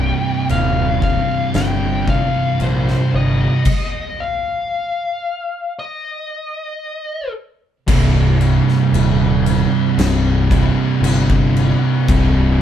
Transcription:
Already playing: picked electric bass C1, distorted electric guitar C2 G2 C3, lead electric guitar G5
0.49 picked electric bass D#1, lead electric guitar F5, crash
1.02 distorted electric guitar C2 G2 C3, lead electric guitar F5, kick
1.54 picked electric bass G1, lead electric guitar G5, snare, crash
2.08 distorted electric guitar C2 G2 C3, lead electric guitar F5, kick
2.59 picked electric bass A#1, distorted electric guitar C2 G2 C3, lead electric guitar C5, crash
2.88 snare
3.14 picked electric bass G1, lead electric guitar D#5
3.65 kick, crash
4.20 lead electric guitar F5
5.79 lead electric guitar D#5
7.87 picked electric bass C1, distorted electric guitar C2 G2 C3, kick, crash
8.41 crash
8.69 snare
8.93 picked electric bass D#1, crash
9.46 crash
9.98 picked electric bass C1, distorted electric guitar C2 G2 C3, snare, crash
10.51 distorted electric guitar C2 G2 C3, kick, crash
11.01 picked electric bass G1, distorted electric guitar C2 G2, crash
11.06 distorted electric guitar C3
11.30 kick
11.56 crash
12.09 picked electric bass C1, distorted electric guitar C2 G2, kick, crash
12.13 distorted electric guitar C3

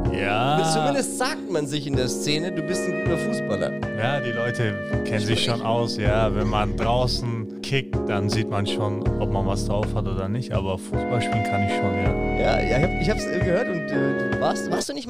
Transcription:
0.05 tine electric piano G#3 C#4 F4 F#4 A#4, cajon bass
0.81 cajon slap
1.57 cajon slap
1.92 tine electric piano G#3 C#4 F4 F#4 A#4, cajon bass
2.30 flute D#5, cajon slap
2.71 tine electric piano G#3 C#4 F4 F#4 A#4
3.05 tine electric piano D3 G#3 B3 F4 A#4, cajon bass
3.82 flute D5, cajon slap
4.56 cajon slap
4.91 tine electric piano G#3 B3 D4 F4 G#4, cajon bass
5.32 cajon slap
5.66 tine electric piano G#3 B3 D4 F4 A#4
6.05 sub bass D#1, tine electric piano G#3 C#4 F4 F#4 A#4, cajon bass
6.82 sub bass D#1, cajon slap
7.56 cajon slap
7.93 tine electric piano G#3 C#4 F4 F#4 G#4, cajon bass
8.32 cajon slap
8.67 tine electric piano G#3 C#4 F4 F#4 A#4
9.05 sub bass D1, tine electric piano G#3 B3 D4 F4 A#4, cajon bass
9.82 sub bass D1, cajon slap
10.54 cajon bass
10.92 tine electric piano G#3 B3 D4 F4 B4, flute F5, cajon bass
11.32 cajon slap
11.69 tine electric piano G#3 B3 D4 F4 B4
11.94 flute F#5
12.06 sub bass D#1, tine electric piano G#3 C#4 D#4 F#4 A#4, cajon bass
12.30 cajon slap
12.44 cajon slap
12.82 sub bass D#1, cajon slap
13.06 cajon slap
13.18 flute D#5, cajon slap
13.41 cajon bass
13.57 cajon slap
13.81 cajon slap
13.93 tine electric piano G#3 C#4 F4 F#4 A#4, flute C#5, cajon slap
14.32 cajon slap
14.54 cajon slap
14.66 flute D5, cajon slap
14.71 tine electric piano G#3 C#4 F4 F#4 A#4

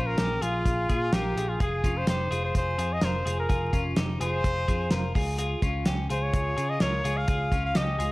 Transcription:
Already playing: picked electric bass A#1, clean electric guitar C#4 F4
0.07 trumpet A#4
0.18 picked electric bass A#1, clean electric guitar C#4 G4, snare, closed hi-hat
0.42 picked electric bass A#1, trumpet F4, clean electric guitar F4 G#4, closed hi-hat
0.66 picked electric bass A#1, kick, closed hi-hat
0.89 picked electric bass A#2, clean electric guitar F4 G#4, kick, closed hi-hat
1.13 picked electric bass A#1, clean electric guitar F4 A#4, trumpet G4, snare, closed hi-hat
1.36 picked electric bass A#1, clean electric guitar F4 G#4, closed hi-hat
1.49 trumpet F4
1.60 picked electric bass F1, clean electric guitar F4 G#4, trumpet G#4, kick, closed hi-hat
1.84 picked electric bass F1, clean electric guitar C#4 F4, kick, closed hi-hat
1.97 trumpet C5
2.07 picked electric bass F1, clean electric guitar D#4 G4, trumpet C5, snare, closed hi-hat
2.31 picked electric bass F1, clean electric guitar F4 G#4, closed hi-hat
2.45 trumpet C5
2.55 picked electric bass F1, trumpet C5, kick, closed hi-hat
2.78 picked electric bass F2, clean electric guitar F4 G#4, closed hi-hat
2.93 trumpet D#5
3.01 picked electric bass F1, clean electric guitar F4 A#4, trumpet C5, snare, closed hi-hat
3.25 picked electric bass F1, clean electric guitar F4 G#4, closed hi-hat
3.39 trumpet A#4
3.49 picked electric bass F1, clean electric guitar F4 G#4, kick, closed hi-hat
3.73 picked electric bass F1, clean electric guitar C#4 F4, kick, closed hi-hat
3.96 picked electric bass F1, clean electric guitar D#4 G4, snare, closed hi-hat
4.21 picked electric bass F1, clean electric guitar F4 G#4, trumpet C5, closed hi-hat
4.44 picked electric bass F1, kick, closed hi-hat
4.68 picked electric bass F2, clean electric guitar F4 G#4, kick, closed hi-hat
4.91 picked electric bass F1, clean electric guitar F4 A#4, snare, closed hi-hat
5.15 picked electric bass C#2, clean electric guitar F4 G#4, kick, open hi-hat
5.38 clean electric guitar F4 G#4, closed hi-hat
5.62 picked electric bass C#2, clean electric guitar C#4 F4, kick, closed hi-hat
5.86 picked electric bass C#2, clean electric guitar C#4 G4, snare, closed hi-hat
6.10 picked electric bass C#2, clean electric guitar F4 G#4, trumpet C5, closed hi-hat
6.22 trumpet C#5
6.34 picked electric bass C#2, kick, closed hi-hat
6.57 picked electric bass C#3, clean electric guitar F4 G#4, closed hi-hat
6.70 trumpet D#5
6.80 picked electric bass C#2, clean electric guitar F4 A#4, trumpet C#5, snare, closed hi-hat
7.04 picked electric bass C#2, clean electric guitar F4 G#4, closed hi-hat
7.17 trumpet F5
7.28 picked electric bass C#2, clean electric guitar F4 G#4, kick, closed hi-hat
7.52 picked electric bass C#2, clean electric guitar C#4 F4, kick, closed hi-hat
7.65 trumpet F5
7.75 picked electric bass C#2, clean electric guitar C#4 G4, trumpet D#5, snare, closed hi-hat
7.99 picked electric bass C#2, clean electric guitar F4 G#4, closed hi-hat

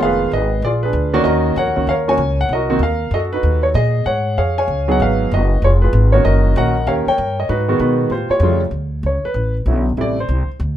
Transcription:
Already playing: grand piano D#3 G#3 B3 F4
0.00 upright bass F1, grand piano F5
0.05 grand piano G#4 B4
0.32 upright bass G#1, grand piano G#4 B4 D#5
0.62 upright bass A#1, grand piano G#4 D5
0.66 grand piano F4
0.83 grand piano D4 G#4 B4
0.93 upright bass D2
1.13 grand piano D#3 A#3 C#4 F#4 D5
1.24 upright bass D#2, grand piano F#4 A#4 D#5
1.56 upright bass F2, grand piano A#4 C#5 F#5
1.67 upright bass D#2
1.76 upright bass C#2, grand piano D#3 A#3 C#4 F#4
1.87 upright bass D#2, grand piano A#4 C#5 F5
2.08 grand piano D#3 A#3 C#4 F#4 C#5 G#5
2.18 upright bass C#2
2.41 grand piano F#5
2.49 upright bass C2
2.53 grand piano F#4 A#4 D#5
2.69 grand piano D#3 A#3 C4 F#4
2.79 upright bass D#2, grand piano F5
2.85 grand piano A#4
3.11 upright bass F#2, grand piano F#4 D#5
3.15 grand piano A4
3.33 grand piano D#4 F#4 B4
3.43 upright bass D#2
3.63 grand piano C#5
3.74 upright bass A#2, grand piano G#4 D#5
4.06 upright bass G#2, grand piano C#5 F#5
4.38 upright bass F2, grand piano G#4 C#5 F5
4.58 grand piano C#5 F5 G#5
4.68 upright bass C#2
4.88 grand piano F#3 B3 D#4 G#4 F#5
5.00 upright bass G#1, grand piano B4 F5
5.31 upright bass F#1, grand piano F#4 B4 D#5
5.62 upright bass F1, grand piano F4 G#4 C#5
5.82 grand piano F4 G#4 B4
5.93 upright bass G#1
6.12 grand piano D#3 A#3 C#4 F#4 C#5
6.25 upright bass F#1, grand piano A#4 D#5
6.56 upright bass A#1, grand piano D#3 A#3 C#4 F#4 A#4 D#5 F#5
6.87 upright bass D#2, grand piano D#3 A#3 C#4 G4 A#4 C#5 F5
7.07 grand piano A#4 C#5 G5, muted upright bass stroke
7.18 upright bass G2
7.40 grand piano D#5
7.49 upright bass G#2, grand piano D#4 F#4 B4
7.68 grand piano D#3 G#3 B3 F#4
7.79 upright bass B2, grand piano D#4 F#4 B4
8.10 upright bass A2, grand piano F4 G4 C5
8.30 grand piano F4 G4 C#5, muted upright bass stroke
8.40 upright bass F2, grand piano C#3 G3 A3 F4
8.71 upright bass D2
9.03 upright bass C#2, grand piano C#5
9.24 grand piano B4, muted upright bass stroke
9.34 upright bass A1
9.66 upright bass B1, grand piano D3 F#3 C#4 E4
9.97 upright bass A1, grand piano C3 G3 A3 E4
10.01 grand piano D5
10.20 grand piano C5
10.29 upright bass C2
10.48 muted upright bass stroke
10.60 upright bass D2

